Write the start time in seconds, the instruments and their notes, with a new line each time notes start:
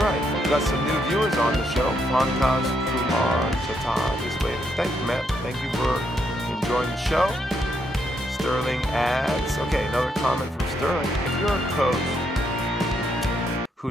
Already playing: overdriven electric guitar D3 F3 A3 D4, string machine A3 D4 F4 D5, grand piano F4 A4 D5, lead electric guitar A4
0.01 picked electric bass D2, kick, closed hi-hat, cowbell
0.23 picked electric bass D2, closed hi-hat
0.34 grand piano F4 A4 C5, lead electric guitar C5
0.45 picked electric bass C2, snare, closed hi-hat, cowbell
0.66 picked electric bass D2, lead electric guitar D5, kick, closed hi-hat, cowbell
0.88 picked electric bass C2, overdriven electric guitar D3 F3 A3 D4, closed hi-hat, cowbell
1.09 picked electric bass D2, overdriven electric guitar D3 F3 A3 D4, lead electric guitar G5, closed hi-hat, cowbell
1.22 closed hi-hat
1.32 picked electric bass D2, snare, closed hi-hat
1.43 grand piano F4 A4 E5
1.53 picked electric bass D2, lead electric guitar F5, kick, closed hi-hat, cowbell
1.75 picked electric bass C2, overdriven electric guitar C3 G3 C4 E4, string machine G3 C4 C5 E5, grand piano E4 G4 C5, lead electric guitar E5, kick, closed hi-hat, cowbell
1.97 picked electric bass C2, lead electric guitar E5, closed hi-hat
2.10 grand piano E4 G4 C5
2.20 picked electric bass G1, snare, closed hi-hat, cowbell
2.42 picked electric bass C2, kick, closed hi-hat, cowbell
2.64 picked electric bass C2, closed hi-hat, cowbell
2.86 picked electric bass C2, overdriven electric guitar C3 G3 C4 E4, closed hi-hat, cowbell
2.97 closed hi-hat
3.08 picked electric bass E2, overdriven electric guitar C3 G3 C4 E4, lead electric guitar F4, snare
3.20 grand piano E4 G4 C5, high tom
3.31 mid tom, cowbell
3.42 floor tom
3.53 picked electric bass F1, lead electric guitar A4, kick, crash
3.75 picked electric bass F1, lead electric guitar A4, closed hi-hat
3.96 picked electric bass F1, snare, closed hi-hat
4.08 kick
4.19 picked electric bass F1, lead electric guitar C5, closed hi-hat
4.40 picked electric bass F1, kick, closed hi-hat
4.63 picked electric bass F1, lead electric guitar C5, closed hi-hat
4.84 picked electric bass A1, snare, closed hi-hat
5.07 closed hi-hat
5.29 picked electric bass A#1, lead electric guitar D5, kick, closed hi-hat
5.51 picked electric bass A#1, lead electric guitar C5, closed hi-hat
5.73 picked electric bass A#1, lead electric guitar A#4, snare, closed hi-hat
5.85 kick
5.96 picked electric bass A#1, closed hi-hat
6.17 picked electric bass A#1, lead electric guitar A#4, kick, closed hi-hat
6.40 closed hi-hat
6.62 picked electric bass A#1, lead electric guitar F4, snare, closed hi-hat
6.84 picked electric bass B1, closed hi-hat
7.06 picked electric bass C2, lead electric guitar G4, kick, closed hi-hat
7.28 picked electric bass C2, lead electric guitar G4, closed hi-hat
7.51 picked electric bass C2, snare, closed hi-hat
7.62 kick
7.73 picked electric bass C2, closed hi-hat
7.94 picked electric bass C2, lead electric guitar C5, kick, closed hi-hat
8.17 picked electric bass C2, lead electric guitar C5, closed hi-hat
8.39 picked electric bass C2, snare, closed hi-hat
8.61 picked electric bass D2, lead electric guitar C5, closed hi-hat
8.84 picked electric bass D2, lead electric guitar A4, kick, closed hi-hat
9.06 picked electric bass D2, lead electric guitar G4, closed hi-hat
9.27 picked electric bass D2, lead electric guitar A4, snare, closed hi-hat
9.39 kick
9.50 picked electric bass D2, kick, closed hi-hat
9.72 picked electric bass D2, lead electric guitar A4, kick, closed hi-hat
9.93 closed hi-hat
10.16 picked electric bass D2, snare, closed hi-hat
10.38 picked electric bass E2, closed hi-hat
10.60 picked electric bass F1, overdriven electric guitar F2 C3 F3 A3 C4, string machine A3 C4 F4 C5, kick, closed hi-hat
10.81 picked electric bass F1, overdriven electric guitar F2 C3 F3 A3 C4, closed hi-hat
11.04 picked electric bass F1, overdriven electric guitar F2 C3 F3 A3 C4, snare, closed hi-hat
11.15 kick
11.26 picked electric bass F1, overdriven electric guitar F2 C3 F3 A3 C4, lead electric guitar F5, closed hi-hat
11.48 picked electric bass F1, overdriven electric guitar F2 C3 F3 A3 C4, lead electric guitar F5, kick, closed hi-hat
11.70 picked electric bass F1, overdriven electric guitar F2 C3 F3 A3 C4, lead electric guitar D5, closed hi-hat
11.92 picked electric bass F1, overdriven electric guitar F2 C3 F3 A3 C4, lead electric guitar C5, snare, closed hi-hat
12.14 overdriven electric guitar F2 C3 F3 A3 C4, lead electric guitar A#4, closed hi-hat
12.36 picked electric bass A#1, overdriven electric guitar A#2 F3 A#3 D4, string machine A#3 D4 F4 D5, kick, closed hi-hat
12.58 picked electric bass A#1, overdriven electric guitar A#2 F3 A#3 D4, closed hi-hat
12.80 picked electric bass A#1, overdriven electric guitar A#2 F3 A#3 D4, snare, closed hi-hat
12.91 kick
13.02 picked electric bass A#1, overdriven electric guitar A#2 F3 A#3 D4, closed hi-hat
13.24 picked electric bass A#1, overdriven electric guitar A#2 F3 A#3 D4, kick, closed hi-hat
13.46 overdriven electric guitar A#2 F3 A#3 D4, closed hi-hat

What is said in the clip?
right, we got some new viewers on the show. Pankaj Kumar Jatav is waving. Thank you, Matt. Thank you for enjoying the show. Styrling adds, okay, another comment from Styrling. If you're a coach who